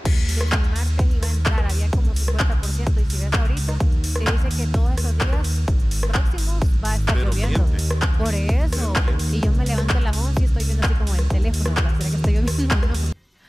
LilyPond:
<<
  \new Staff \with { instrumentName = "Analog synth bass" } { \clef bass \time 4/4 \key des \mixolydian \tempo 4 = 128 ees,1 | des,1 | ees,1 | aes,,1 |
ees,1 | des,1 | ees,1 | }
  \new DrumStaff \with { instrumentName = "Drums" } \drummode { \time 4/4 <cymc hh bd>16 hh16 <hho cymr>16 <hh ss>16 <hc hh bd>16 hh16 <hho cymr>16 hh16 <hh bd>16 hh16 <hho cymr ss>16 hh16 <hc hh bd>16 <hh ss>16 <hho cymr>16 hh16 | <hh bd>16 hh16 <hho cymr>16 ss16 <hc hh bd>16 hh16 <hho cymr>16 hh16 <hh bd>16 hh16 <hho cymr>16 hh16 <hc hh bd>16 hh16 <hho cymr>16 <hh ss>16 | <hh bd>16 hh16 <hho cymr>16 <hh ss>16 <hc hh bd>16 hh16 <hho cymr>16 hh16 <hh bd>16 hh16 <hho cymr ss>16 hh16 <hc hh bd>16 <hh ss>16 <hho cymr>16 hh16 | <hh bd>16 hh16 <hho cymr>16 <hh ss>16 <hc hh bd>16 hh16 <hho cymr>16 hh16 <hh bd>16 hh16 <hho cymr>16 hh16 <hc hh bd>16 hh16 <hho cymr>16 <hh ss>16 |
<hh bd>16 hh16 <hho cymr>16 <hh ss>16 <hc hh bd>16 hh16 <hho cymr>16 hh16 <hh bd>16 hh16 <hho cymr ss>16 hh16 <hc hh bd>16 <hh ss>16 <hho cymr>16 hh16 | <hh bd>16 hh16 <hho cymr>16 <hh ss>16 <hc hh bd>16 hh16 <hho cymr>16 hh16 <hh bd>16 hh16 <hho cymr>16 hh16 <hc hh bd>16 hh16 <hho cymr>16 <hh ss>16 | <hh bd>16 hh16 <hho cymr>16 <hh ss>16 <hc hh bd>16 hh16 <hho cymr>16 hh16 <hh bd>16 hh16 <hho cymr ss>16 hh16 <hc hh bd>16 <hh ss>16 <hho cymr>16 hh16 | }
>>